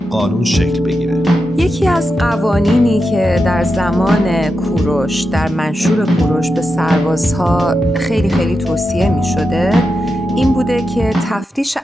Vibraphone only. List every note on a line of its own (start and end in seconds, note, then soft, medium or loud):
0.55 1.27 A4 medium
1.25 1.91 B4 medium
1.94 2.97 D5 loud
3.00 4.38 E5 loud
6.19 6.92 F#5 medium
6.89 7.62 D5 medium
7.59 7.92 C#5 medium
7.95 8.67 C5 medium
8.65 9.02 E5 loud
9.01 9.67 F#5 loud
9.71 11.08 G#5 medium